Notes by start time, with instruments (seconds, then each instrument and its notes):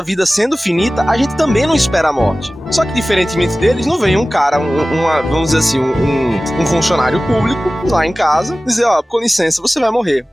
0.30 bandoneon D5
0.53 bandoneon E5
0.75 double bass D2, grand piano D2 D3 F#3 A3 F#4, string section A3 D4 F#4, bandoneon F#4 A4 D5
1.00 bandoneon F#5
1.25 bandoneon D5
1.48 grand piano A1 A2 D3 F#3 A3 F#4, double bass A1, string section A3 D4 F#4, bandoneon F#4 C#5
1.72 double bass B1, grand piano B1 B2 C#3 F#3 B3 F#4, string section B3 C#4 F#4
1.95 bandoneon B4
2.18 grand piano F#1 F#2 C#3 F#3 B3 F#4, double bass F#1, string section B3 C#4 F#4, bandoneon C#5
2.42 double bass C2, bandoneon D5
2.49 grand piano B1
2.55 grand piano C2
2.61 grand piano C#2 E3
2.66 double bass D2, grand piano D2 D3 A3 D4 F#4, string section D4 E4 F#4, bandoneon A4 E5
3.13 cello F#4
3.24 cello A4
3.36 double bass A1, grand piano A1 A2 E3 A3 D4 F#4, string section D4 E4 F#4, cello A4
3.59 double bass D#2, grand piano D#2 D#3 A3 B3 F#4, string section B3 D#4 A4, cello F#4
4.06 double bass D#2, grand piano D#2 D#3 A3 B3 F#4, string section B3 D#4 A4, bandoneon D#5
4.31 bandoneon F#5
4.53 double bass E2, grand piano E2 E3 G3 B3 G4, string section B3 E4 G4, bandoneon G4 B4 E5
4.78 bandoneon B4 E5 G5
5.23 double bass B1, grand piano B1 B2 E3 G3 B3 G4, string section B3 E4 G4, bandoneon E5
5.47 double bass A1, grand piano A1 A2 E3 A3 C#4 A4, string section C#4 E4 A4, bandoneon E4 A4 C#5
5.93 double bass E1, grand piano E1 E2 E3 A3 C#4 A4, string section C#4 E4 A4, cello A4
6.19 double bass C2
6.24 grand piano B1
6.30 grand piano C2, cello G4
6.36 grand piano C#2 F#3
6.41 grand piano D2 D3 A3 D4 A4, double bass D2, string section D4 F#4 A4, cello F#4
6.78 cello G4
6.88 cello A4
7.11 double bass A1, grand piano A1 A2 F#3 A3 D4 A4, string section D4 F#4 A4, cello F#4
7.84 grand piano A1 A2 E3 A3 C#4 G4, double bass A1, string section C#4 G4 A4
8.32 grand piano D2 A3 D4 F#4, double bass D2, string section D4 F#4 A4, cello F#4, bandoneon D5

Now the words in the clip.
vida sendo finita, a gente também não espera a morte. Só que, diferentemente deles, não vem um cara, um, uma, vamos dizer assim, um, um, funcionário público lá em casa dizer: Ó, com licença, você vai morrer,